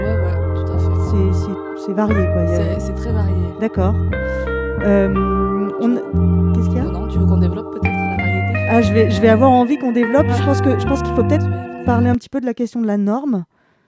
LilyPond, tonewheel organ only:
\new Staff \with { instrumentName = "Tonewheel organ" } { \time 12/8 \key f \major \tempo 4. = 59 <e' aes' bes'>8 <ees' g' a'>1~ <ees' g' a'>4. | <d' e' bes'>2. <ees' g' a'>2. | <c' fis' bes'>8 <b f' a''>1~ <b f' a''>4. | }